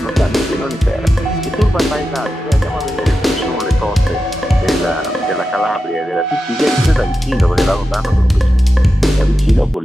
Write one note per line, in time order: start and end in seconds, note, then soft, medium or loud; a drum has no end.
0.00 5.41 E3 medium
0.00 5.41 E4 medium
0.00 riser medium
0.09 cross-stick medium
0.16 kick loud
0.16 snare medium
0.34 snare loud
0.34 closed hi-hat medium
0.53 cross-stick soft
0.71 closed hi-hat medium
0.81 kick medium
0.81 closed hi-hat soft
1.07 kick loud
1.07 closed hi-hat medium
1.17 cross-stick medium
1.17 closed hi-hat soft
1.25 1.62 F#5 medium
1.43 closed hi-hat medium
1.54 cross-stick medium
1.62 kick loud
1.79 cross-stick soft
1.79 snare loud
1.79 closed hi-hat medium
1.98 2.34 F#5 medium
2.16 closed hi-hat medium
2.26 cross-stick medium
2.52 kick loud
2.52 closed hi-hat medium
2.62 cross-stick medium
2.62 closed hi-hat soft
2.70 3.06 F#5 medium
2.81 closed hi-hat soft
2.88 closed hi-hat medium
2.99 cross-stick medium
3.06 kick loud
3.06 snare medium
3.24 snare loud
3.24 closed hi-hat medium
3.42 3.78 F#5 medium
3.42 cross-stick medium
3.60 closed hi-hat medium
3.71 kick medium
3.71 closed hi-hat soft
3.96 kick loud
3.96 closed hi-hat medium
4.07 cross-stick medium
4.07 closed hi-hat soft
4.14 4.31 F#5 medium
4.32 closed hi-hat medium
4.43 cross-stick medium
4.50 4.67 F#5 medium
4.50 kick loud
4.68 cross-stick medium
4.68 snare loud
4.68 closed hi-hat medium
4.86 5.04 F#5 medium
5.05 closed hi-hat medium
5.15 cross-stick medium
5.23 5.40 F#5 medium
5.41 5.58 F#5 medium
5.59 5.76 F#5 medium
5.77 5.94 F#5 medium
5.95 6.12 F#5 medium
6.13 6.30 F#5 medium
6.13 reverse cymbal medium
6.31 6.48 F#5 medium
6.49 6.66 F#5 medium
6.60 snare medium
6.67 6.84 F#5 medium
6.67 snare medium
6.78 mid tom medium
6.85 7.57 E1 medium
6.85 kick loud
6.85 closed hi-hat medium
6.96 cross-stick medium
7.03 7.40 G5 medium
7.14 closed hi-hat soft
7.22 closed hi-hat medium
7.32 cross-stick medium
7.40 kick loud
7.58 8.11 E1 medium
7.58 8.09 G5 medium
7.58 cross-stick medium
7.58 snare loud
7.58 closed hi-hat medium
7.94 closed hi-hat medium
8.05 cross-stick medium
8.05 closed hi-hat soft
8.12 8.83 B1 loud
8.30 kick loud
8.30 closed hi-hat medium
8.41 cross-stick medium
8.41 closed hi-hat soft
8.59 closed hi-hat soft
8.67 closed hi-hat medium
8.77 cross-stick medium
8.85 9.56 G1 loud
8.85 kick loud
9.03 snare loud
9.03 closed hi-hat medium
9.21 cross-stick medium
9.39 closed hi-hat medium
9.49 kick medium
9.49 closed hi-hat soft
9.57 9.74 E1 loud